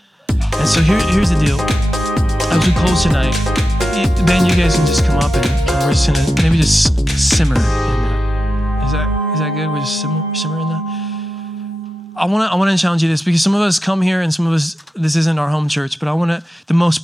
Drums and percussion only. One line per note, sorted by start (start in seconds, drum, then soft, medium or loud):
0.28 kick loud
0.28 closed hi-hat medium
0.28 cabasa soft
0.42 closed hi-hat medium
0.42 cabasa soft
0.52 finger snap medium
0.52 snare medium
0.52 closed hi-hat medium
0.52 open hi-hat loud
0.52 cabasa medium
0.65 closed hi-hat medium
0.65 closed hi-hat soft
0.65 cabasa soft
0.76 kick loud
0.76 snare loud
0.76 clap loud
0.76 open hi-hat medium
0.76 cabasa soft
0.89 cabasa soft
0.99 finger snap medium
0.99 closed hi-hat medium
0.99 open hi-hat loud
0.99 cabasa medium
1.12 closed hi-hat medium
1.12 cabasa soft
1.23 kick loud
1.23 closed hi-hat medium
1.23 cabasa soft
1.35 closed hi-hat soft
1.35 cabasa soft
1.46 finger snap medium
1.46 kick medium
1.46 closed hi-hat medium
1.46 open hi-hat loud
1.46 cabasa medium
1.59 closed hi-hat medium
1.59 cabasa soft
1.69 kick loud
1.69 snare loud
1.69 clap loud
1.69 closed hi-hat medium
1.69 cabasa soft
1.82 closed hi-hat medium
1.82 cabasa soft
1.93 closed hi-hat medium
1.93 open hi-hat loud
1.93 cabasa medium
2.06 closed hi-hat medium
2.06 cabasa soft
2.17 kick loud
2.17 closed hi-hat medium
2.17 cabasa soft
2.29 closed hi-hat soft
2.29 closed hi-hat medium
2.29 cabasa soft
2.40 finger snap medium
2.40 closed hi-hat medium
2.40 open hi-hat loud
2.40 cabasa medium
2.52 snare medium
2.52 closed hi-hat medium
2.52 cabasa soft
2.63 kick loud
2.63 snare loud
2.63 clap loud
2.63 closed hi-hat medium
2.63 cabasa soft
2.76 kick medium
2.76 cabasa soft
2.87 finger snap medium
2.87 closed hi-hat medium
2.87 open hi-hat loud
2.87 cabasa medium
2.99 closed hi-hat medium
2.99 cabasa soft
3.10 kick loud
3.10 closed hi-hat medium
3.10 cabasa soft
3.23 closed hi-hat soft
3.23 cabasa soft
3.33 clap medium
3.33 closed hi-hat medium
3.33 open hi-hat loud
3.33 cabasa medium
3.46 closed hi-hat medium
3.46 cabasa soft
3.57 kick loud
3.57 snare loud
3.57 clap loud
3.57 closed hi-hat medium
3.57 cabasa soft
3.70 closed hi-hat medium
3.70 cabasa soft
3.80 snare medium
3.80 closed hi-hat medium
3.80 open hi-hat loud
3.80 cabasa medium
3.93 closed hi-hat medium
3.93 cabasa soft
4.04 kick loud
4.04 closed hi-hat medium
4.04 tambourine medium
4.04 cabasa soft
4.16 closed hi-hat medium
4.16 tambourine soft
4.16 cabasa soft
4.27 finger snap medium
4.27 snare medium
4.27 closed hi-hat medium
4.27 open hi-hat loud
4.27 cabasa medium
4.39 closed hi-hat medium
4.39 closed hi-hat soft
4.39 tambourine medium
4.39 cabasa soft
4.50 kick loud
4.50 snare loud
4.50 clap loud
4.50 open hi-hat medium
4.50 tambourine medium
4.50 cabasa soft
4.64 tambourine soft
4.64 cabasa soft
4.74 finger snap medium
4.74 closed hi-hat medium
4.74 open hi-hat loud
4.74 cabasa medium
4.87 closed hi-hat medium
4.87 tambourine medium
4.87 cabasa soft
4.97 kick loud
4.97 closed hi-hat medium
4.97 tambourine medium
4.97 cabasa soft
5.10 closed hi-hat soft
5.10 tambourine soft
5.10 cabasa soft
5.21 finger snap medium
5.21 kick medium
5.21 closed hi-hat medium
5.21 open hi-hat loud
5.21 cabasa medium
5.33 closed hi-hat medium
5.33 tambourine medium
5.33 cabasa soft
5.44 kick loud
5.44 snare loud
5.44 clap loud
5.44 closed hi-hat medium
5.44 tambourine medium
5.44 cabasa soft
5.57 closed hi-hat soft
5.57 tambourine soft
5.57 cabasa soft
5.68 closed hi-hat medium
5.68 open hi-hat loud
5.68 cabasa medium
5.81 closed hi-hat medium
5.81 tambourine medium
5.81 cabasa soft
5.92 kick loud
5.92 cabasa soft
6.04 closed hi-hat medium
6.04 cabasa soft
6.15 finger snap medium
6.15 open hi-hat loud
6.15 cabasa medium
6.27 closed hi-hat medium
6.27 cabasa soft
6.38 kick loud
6.38 clap loud
6.38 cabasa soft
6.51 kick medium
6.51 cabasa soft
6.62 open hi-hat loud
6.62 cabasa medium
6.74 closed hi-hat medium
6.74 cabasa soft
6.85 kick loud
6.85 cabasa soft
6.98 closed hi-hat soft
6.98 cabasa soft
7.08 clap medium
7.08 open hi-hat loud
7.08 cabasa medium
7.21 closed hi-hat medium
7.21 cabasa soft
7.32 kick loud
7.32 clap loud
7.32 cabasa soft
7.45 closed hi-hat soft
7.45 cabasa soft
7.56 kick loud
7.56 crash medium